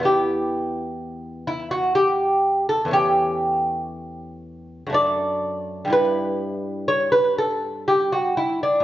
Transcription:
<<
  \new Staff \with { instrumentName = "Lute" } { \time 3/4 \key e \minor \tempo 4 = 62 g'4. e'16 fis'16 g'8. a'16 | \key e \dorian g'2 d''4 | b'4 cis''16 b'16 a'8 g'16 fis'16 e'16 d'16 | }
  \new Staff \with { instrumentName = "Lute" } { \time 3/4 \key e \minor <e, b e'>2. | \key e \dorian <e, a cis'>2 <fis, a d'>4 | <g, g e'>2. | }
>>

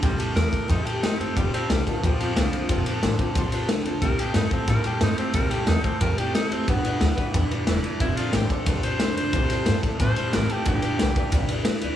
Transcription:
<<
  \new Staff \with { instrumentName = "Tenor saxophone" } { \time 4/4 \key c \major \tempo 4 = 181 r4 bes'4 ees'8 g'8 ees'8 c'8 | g8 c'8 g8 ees8 f2~ | f4 r2. | bes'8 g'8 ees'8 c'8 bes'8 g'8 ees'8 c'8 |
bes'8 g'8 ees'8 c'8 bes'8 g'8 ees'8 c'8 | b2 r2 | e'8 f'8 g'8 a'4 c''4 c''8~ | c''4. r8 c''4 bes'8 g'8 |
g'2 r2 | }
  \new Staff \with { instrumentName = "Steel-string acoustic guitar" } { \time 4/4 \key c \major <c' e' g' a'>8 <e' g' a'>8 <c' e' g' a'>8 <e' g' a'>8 <c' e' g' a'>8 <e' g' a'>8 <c' e' g' a'>8 <e' g' a'>8 | <d f c' f' a' c''>8 <c' f' a' c''>8 <c' f' a' c''>8 <c' f' a' c''>8 <d f c' f' a' c''>8 <c' f' a' c''>8 <c' f' a' c''>8 <c' f' a' c''>8 | <d f c' f' a' c''>8 <c' f' a' c''>8 <c' f' a' c''>8 <c' f' a' c''>8 <d f c' f' a' c''>8 <c' f' a' c''>8 <c' f' a' c''>8 <c' f' a' c''>8 | <c g a c' e' a'>8 <a c' e' a'>8 <a c' e' a'>8 <a c' e' a'>8 <c g a c' e' a'>8 <a c' e' a'>8 <a c' e' a'>8 <a c' e' a'>8 |
<c g a c' e' a'>8 <a c' e' a'>8 <a c' e' a'>8 <a c' e' a'>8 <c g a c' e' a'>8 <a c' e' a'>8 <a c' e' a'>8 <a c' e' a'>8 | <g b d' e' b'>8 <d' e' b'>8 <b d' e' b'>8 <d' e' b'>8 <g b d' e' b'>8 <d' e' b'>8 <b d' e' b'>8 <d' e' b'>8 | <f a d' a' c''>8 <d' a' c''>8 <a d' a' c''>8 <d' a' c''>8 <f a d' a' c''>8 <d' a' c''>8 <a d' a' c''>8 <d' a' c''>8 | <c e g c' e' a'>8 <g c' e' a'>8 <g c' e' a'>8 <g c' e' a'>8 <c e g c' e' a'>8 <g c' e' a'>8 <g c' e' a'>8 <g c' e' a'>8 |
<g d' e' b'>8 <d' e' b'>8 <g d' e' b'>8 <d' e' b'>8 <g d' e' b'>8 <d' e' b'>8 <g d' e' b'>8 <d' e' b'>8 | }
  \new Staff \with { instrumentName = "Clean electric guitar" } { \clef bass \time 4/4 \key c \major <c g>8 <c g>8 <c a>8 <c a>8 <c g>8 <c g>8 <c a>8 <c a>8 | <f, c>8 <f, c>8 <f, d>8 <f, d>8 <f, c>8 <f, c>8 <f, d>8 <f, d>8 | <f, c>8 <f, c>8 <f, d>8 <f, d>8 <f, c>8 <f, c>8 <f, d>8 <f, d>8 | <c g>8 <c g>8 <c a>8 <c a>8 <c g>8 <c g>8 <c a>8 <c a>8 |
<c g>8 <c g>8 <c a>8 <c a>8 <c g>8 <c g>8 <c a>8 <c a>8 | <g, d>8 <g, d>8 <g, e>8 <g, e>8 <g, d>8 <g, d>8 <g, e>8 <g, e>8 | <f, c>8 <f, c>8 <f, d>8 <f, d>8 <f, c>8 <f, c>8 <f, d>8 <f, d>8 | <c g>8 <c g>8 <c a>8 <c a>8 <c g>8 <c g>8 <c a>8 <c a>8 |
<g, d>8 <g, d>8 <g, e>8 <g, e>8 <g, d>8 <g, d>8 <g, e>8 <g, e>8 | }
  \new Staff \with { instrumentName = "Upright bass" } { \clef bass \time 4/4 \key c \major c,8 r8 e,8 r8 f,8 r8 g,8 g,8 | f,,8 r8 c,8 r8 d,8 r8 c,8 r8 | f,,8 r8 a,,8 r8 bes,,8 r8 c,8 c,8 | c,8 r8 g,8 r8 a,8 r8 g,8 r8 |
c,8 r8 e,8 r8 f,8 r8 g,8 g,8 | g,,8 r8 d,8 r8 e,8 r8 e,,8 r8 | f,,8 r8 a,,8 r8 bes,,8 r8 c,8 c,8 | c,8 r8 g,8 r8 a,8 r8 a,,8 r8 |
g,,8 r8 b,,8 r8 c,8 r8 d,8 d,8 | }
  \new DrumStaff \with { instrumentName = "Drums" } \drummode { \time 4/4 <bd cymr>8 cymr8 <cymr sn>8 <bd cymr>8 <bd cymr>8 cymr8 <cymr sn>8 cymr8 | <bd cymr>8 cymr8 <cymr sn>8 <bd cymr>8 <bd cymr>8 cymr8 <cymr sn>8 cymr8 | <bd cymr>8 cymr8 <cymr sn>8 <bd cymr>8 <bd cymr>8 cymr8 <cymr sn>8 cymr8 | <bd cymr>8 cymr8 <cymr sn>8 <bd cymr>8 <bd cymr>8 cymr8 <cymr sn>8 cymr8 |
<bd cymr>8 cymr8 <cymr sn>8 <bd cymr>8 <bd cymr>8 cymr8 <cymr sn>8 cymr8 | <bd cymr>8 cymr8 <cymr sn>8 <bd cymr>8 <bd cymr>8 cymr8 <cymr sn>8 cymr8 | <bd cymr>8 cymr8 <cymr sn>8 <bd cymr>8 <bd cymr>8 cymr8 <cymr sn>8 cymr8 | <bd cymr>8 cymr8 <cymr sn>8 <bd cymr>8 <bd cymr>8 cymr8 <cymr sn>8 cymr8 |
<bd cymr>8 cymr8 <cymr sn>8 <bd cymr>8 <bd cymr>8 cymr8 <cymr sn>8 cymr8 | }
>>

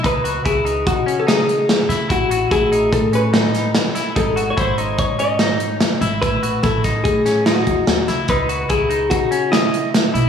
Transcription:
<<
  \new Staff \with { instrumentName = "Hollow-body jazz guitar" } { \time 5/4 \key cis \minor \tempo 4 = 146 b'4 gis'4 \tuplet 3/2 { fis'4~ fis'16 a'16 } gis'4. r8 | fis'4 gis'4 a'8 b'2 r8 | \tuplet 3/2 { a'4~ a'16 cis''16 } bis'4 cis''8 dis''2 r8 | b'4 a'4 gis'4 fis'4. r8 |
b'4 gis'4 fis'4 e'4. r8 | }
  \new Staff \with { instrumentName = "Clean electric guitar" } { \time 5/4 \key cis \minor dis'8 fis'8 e'8 dis'4 cis'8 dis'4 r8 e'8 | e'8 fis'8 e'8 dis'4 cis'8 dis'4 r8 e'8 | dis'8 fis'8 e'8 dis'4 cis'8 dis'4 r8 e'8 | e'8 fis'8 e'8 dis'4 cis'8 dis'4 r8 e'8 |
dis'8 fis'8 e'8 dis'4 cis'8 dis''4 r8 e'8 | }
  \new Staff \with { instrumentName = "Upright bass" } { \clef bass \time 5/4 \key cis \minor cis,4 cis,4 cis2 r8 cis8 | a,,4 a,,4 a,2 r4 | gis,,4 gis,,4 gis,2 r8 gis,,8 | a,,4 a,,4 a,4. e,8 dis,8 cis,8 |
cis,4 cis,4 cis2 r8 b,,8 | }
  \new DrumStaff \with { instrumentName = "Drums" } \drummode { \time 5/4 <hh bd>8 hh8 <hh bd>8 hh8 <hh bd>8 hh8 <hh sn>8 hh8 <hh sn>8 <hh sn>8 | <hh bd>8 hh8 <hh bd>8 hh8 <hh bd>8 hh8 <hh sn>8 <hh sn>8 <hh sn>8 <hh sn>8 | <hh bd>8 hh8 <hh bd>8 hh8 <hh bd>8 hh8 <hh sn>8 hh8 <hh sn>8 hh8 | <hh bd>8 hh8 <hh bd sn>8 <hh bd sn>8 <hh bd>8 <hh sn>8 <hh sn>8 <hh bd>8 <hh sn>8 <hh sn>8 |
<hh bd>8 hh8 <hh bd>8 hh8 <hh bd>8 hh8 <hh sn>8 hh8 <hh sn>8 hh8 | }
>>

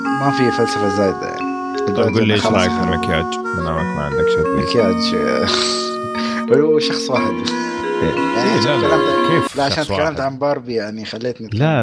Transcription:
<<
  \new Staff \with { instrumentName = "Melodica" } { \time 7/8 \key des \mixolydian \tempo 4 = 89 aes'4. ges'4. r8 | ges'4. bes'16 des''16 ces''8 bes'8 des''8 | ees''2~ ees''8 r4 | des''8 ces''4 ces''4 des''4 | }
  \new Staff \with { instrumentName = "Viola" } { \time 7/8 \key des \mixolydian r2. r8 | r2. r8 | r2. r8 | f'2.~ f'8 | }
  \new Staff \with { instrumentName = "String section" } { \time 7/8 \key des \mixolydian r2. r8 | r2. r8 | r2. r8 | <f des' ees' ces''>2.~ <f des' ees' ces''>8 | }
  \new Staff \with { instrumentName = "Marimba" } { \time 7/8 \key des \mixolydian des'4 aes'4 des'8 aes'8 ces'8 | bes4 ges'4 ges8 bes'8 des'8 | bes4 ges'4 bes8 bes'8 des'8 | ces'4 aes'8 des'4 aes'8 ces'8 | }
>>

